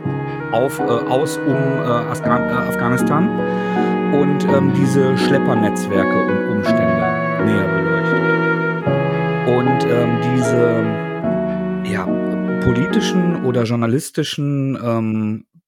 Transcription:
<<
  \new Staff \with { instrumentName = "Viola" } { \time 3/4 \key dis \phrygian \tempo 4 = 81 gis'8 ais'8 b'2 | ais'4 gis'2 | fis'8 gis'4. cis''8 b'8 | cis''4 ais'2 |
gis'2 ais'8 gis'8 | fis'4 fis'8 ais'8 gis'8 fis'8 | }
  \new Staff \with { instrumentName = "Felt piano" } { \time 3/4 \key dis \phrygian << { r4 fis''4 e''4 | dis''4. b'8 fis''4 | ais''4. gis''4. | e''8 fis''4. r4 |
cis''4 gis''4 e''4 | e''4 dis''4. r8 | } \\ { cis,4 <cis' dis' gis'>4 <dis cis' gis'>4 | dis,4 <ais, dis' fis'>4 <ais dis' fis'>4 | gis,4 <b dis' fis'>4 <b dis' fis'>4 | ais,4 <cis' e' fis'>4 <cis' e' fis'>4 |
cis,4 <cis' e' gis'>4 <cis' e' gis'>4 | dis,4 <ais dis' fis'>4 <ais dis' fis'>4 | } >> }
  \new Staff \with { instrumentName = "Cello" } { \clef bass \time 3/4 \key dis \phrygian dis2. | fis2.~ | fis2. | e2. |
e4 e4 e4 | fis4 fis4.~ fis16 r16 | }
>>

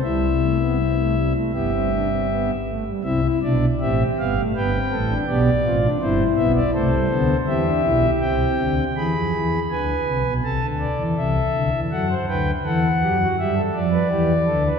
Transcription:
<<
  \new Staff \with { instrumentName = "Pipe organ" } { \time 4/4 \key c \major \tempo 4 = 81 << { e''2 e''4. r8 | e''8 d''8 e''8 f''8 g''4 d''4 | c''8 e''16 d''16 c''4 e''4 g''4 | b''4 gis''4 a''8 d''8 e''4 |
fis''8 g''8 fis''4 e''8 d''4. | } \\ { e'2 g'4. r8 | e'4 g'4 b'8 a'8 g'8 f'8 | e'4 a'4 g'2 | gis'4 b'4 a'2 |
a'16 c''16 b'8 a'8 g'16 fis'16 g'16 a'8 b'16 g'8 a'16 b'16 | } >> }
  \new Staff \with { instrumentName = "Pipe organ" } { \clef bass \time 4/4 \key c \major << { g8 a16 b16 c'16 a16 g16 a16 b16 c'16 d'16 c'16 b8 a16 g16 | c'16 e'16 d'8 c'8 b16 a16 b16 c'8 d'16 b8 c'16 d'16 | c'8 b8 a16 g16 b8 c'16 d'16 e'8 c'4 | r1 |
r1 | } \\ { <c, c>2 <g,, g,>4. r8 | <c, c>8 <b,, b,>8 <a,, a,>8 <g,, g,>8 <g,, g,>8 <a,, a,>8 <b,, b,>8 <a,, a,>8 | <g,, g,>8 <b,, b,>8 <c, c>8 <d, d>8 <e, e>8 <b,, b,>8 <c, c>8 <d, d>8 | <e, e>16 <f, f>16 <e, e>8 <d, d>8 <c, c>16 <b,, b,>16 <c, c>16 <d, d>8 <e, e>16 <c, c>8 <d, d>16 <e, e>16 |
<fis, fis>8 <d, d>8 <e, e>8 <fis, fis>8 <g, g>8 <f, f>8 <e, e>8 <d, d>8 | } >> }
>>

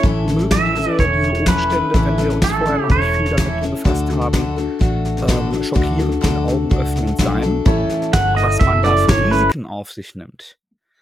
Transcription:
<<
  \new Staff \with { instrumentName = "Pedal steel guitar" } { \time 4/4 \key a \mixolydian \tempo 4 = 126 r4 e''4 cis''4 b'4~ | b'4 a'4 cis''4. r8 | r1 | r1 |
r4 fis''8 dis''8 e''8 d''8 cis''8 b'8 | }
  \new Staff \with { instrumentName = "Upright piano" } { \time 4/4 \key a \mixolydian r1 | r1 | r1 | r1 |
<e' a' cis''>1 | }
  \new Staff \with { instrumentName = "Steel-string acoustic guitar" } { \time 4/4 \key a \mixolydian <a, e a cis' e' a'>8 <a cis' e' a'>8 <a, e a cis' e' a'>8 <a cis' e' a'>8 <a cis' e' a'>4 <a, e a cis' e' a'>8 <a cis' e' a'>8 | <a, e a cis' e' a'>8 <a cis' e' a'>8 <a, e a cis' e' a'>8 <a cis' e' a'>8 <a cis' e' a'>4 <a, e a cis' e' a'>8 <a cis' e' a'>8 | <d a d' fis' a'>8 <d' fis' a'>8 <d a d' fis' a'>8 <d' fis' a'>8 <a d' fis' a'>4 <d a d' fis' a'>8 <d' fis' a'>8 | <d a d' fis' a'>8 <d' fis' a'>8 <d a d' fis' a'>8 <d' fis' a'>8 <a d' fis' a'>4 <d a d' fis' a'>8 <d' fis' a'>8 |
<a, e a cis' e' a'>4 <a cis' e' a'>4 <a cis' e' a'>8 <a cis' e' a'>8 <a cis' e' a'>8 <a cis' e' a'>8 | }
  \new Staff \with { instrumentName = "Fingered electric bass" } { \clef bass \time 4/4 \key a \mixolydian a,,2 e,,2 | a,,2 e,,2 | d,2 a,,2 | d,4 d,4 cis,4 b,,4 |
a,,8 r8 g,,4 fis,,4 g,,4 | }
  \new DrumStaff \with { instrumentName = "Drums" } \drummode { \time 4/4 <bd sn>8 sn16 sn16 <hhp bd sn>8 sn8 <bd sn>8 sn16 sn16 <hhp bd sn>8 sn8 | <bd sn>8 sn16 sn16 <hhp bd sn>8 sn8 <bd sn>8 sn16 sn16 <hhp bd sn>8 sn8 | <bd sn>8 sn16 sn16 <hhp bd sn>8 sn8 <bd sn>8 sn16 sn16 <hhp bd sn>8 sn8 | <bd sn>8 sn16 sn16 <hhp bd sn>8 sn8 <bd sn>8 sn16 sn16 <hhp bd sn>8 sn8 |
<bd sn>8 sn16 sn16 <hhp bd sn>8 sn8 <bd sn>8 sn16 sn16 <hhp bd sn>8 sn8 | }
>>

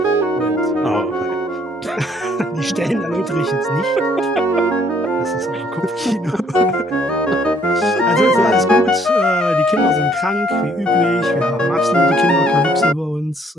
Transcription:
<<
  \new Staff \with { instrumentName = "Flute" } { \time 3/4 \key bes \minor \tempo 4 = 167 ges''8 bes''8 ges''8 bes''8 ges''8 bes''8 | des'''8 bes''8 des'''8 bes''8 c'''8 a''8 | des'''8 bes''8 des'''8 bes''8 des'''8 bes''8 | des'''8 bes''8 des'''8 bes''8 des'''8 bes''8 |
bes''2 a''4 | bes''2~ bes''8 r8 | ges''8 f''8 des''8 ees''8 des''8 ees''8 | f''8 aes''8 bes''8 c'''8 bes''8 ges''8 |
aes''8 ges''8 ees''8 f''8 ees''4 | ges''4 f''4. r8 | ges''8 f''8 des''8 ees''8 des''8 ees''8 | f''8 aes''8 bes''8 aes''8 ges''8 f''8 | }
  \new Staff \with { instrumentName = "Oboe" } { \time 3/4 \key bes \minor aes''8 ges''8 ees''8 f''8 ees''8 f''8 | ges''4 f''4. r8 | ges''8 f''8 des''8 ees''8 des''8 ees''8 | f''8 aes''8 bes''8 c'''8 bes''8 aes''8 |
ges''8 f''8 des''8 ees''8 f''8 a''8 | bes''2 r4 | ges''8 f''8 des''8 ees''8 des''8 ees''8 | f''8 aes''8 bes''8 c'''8 bes''8 ges''8 |
aes''8 ges''8 ees''8 f''8 ees''4 | ges''4 f''4. r8 | ges''8 f''8 des''8 ees''8 des''8 ees''8 | f''8 aes''8 bes''8 aes''8 ges''8 f''8 | }
  \new Staff \with { instrumentName = "Clarinet" } { \time 3/4 \key bes \minor aes'8 ges'8 ees'8 f'8 ees'8 f'8 | ges'4 f'4. r8 | ges'8 f'8 des'8 ees'8 des'8 ees'8 | f'8 aes'8 bes'8 c''8 bes'8 aes'8 |
ges'8 f'8 des'8 ees'8 f'8 a'8 | bes'2 r4 | ges'8 f'8 des'8 ees'8 des'8 ees'8 | f'8 aes'8 bes'8 c''8 bes'8 ges'8 |
ges'8 r2 r8 | des'8 r4. c'8 r8 | des'8 f'8 des'8 f'8 des'8 f'8 | des'8 f'8 des'8 f'8 des'8 f'8 | }
  \new Staff \with { instrumentName = "French horn" } { \time 3/4 \key bes \minor ees'2. | des'2~ des'8 r8 | bes4 des'4 bes4 | bes4 des'4 des'4 |
bes2 c'4 | des'4 f'8 ees'8 des'8 c'8 | ges8 f8 des8 ees8 des8 ees8 | f8 aes8 bes8 c'8 bes8 ges8 |
bes8 r2 r8 | bes8 r4. a8 r8 | f8 bes8 f8 bes8 f8 bes8 | f8 bes8 f8 bes8 f8 bes8 | }
  \new Staff \with { instrumentName = "Bassoon" } { \clef bass \time 3/4 \key bes \minor ges,4 ges,4 ges,4 | f,4 f,4 f,4 | bes,4 bes,4 bes,4 | des4 des4 des4 |
ges,2 f,4 | bes,2~ bes,8 r8 | ges,8 f,8 des,8 ees,8 des,8 ees,8 | f,8 aes,8 bes,8 c8 bes,8 ges,8 |
ges,4 r2 | f,4 r4 f,4 | bes,4 bes,4 bes,4 | des4 des4 des4 | }
>>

